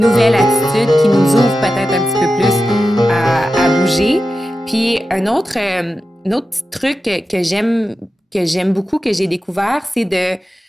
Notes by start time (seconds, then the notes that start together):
Already playing: G#2 A#4
0.14 A#2
0.38 C3 G#4
0.62 C#3
0.88 D#3
1.12 C#3
1.36 C3 G4
1.62 F4
1.89 G4
2.15 G#4
2.42 A#2 G4
2.68 G#2
2.97 A#2
3.25 C3
3.54 F3 C4 F4 G#4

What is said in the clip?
nouvelle attitude qui nous ouvre peut-être un petit peu plus à, à bouger. Puis un autre, euh, un autre truc que, que j'aime que j'aime beaucoup, que j'ai découvert, c'est de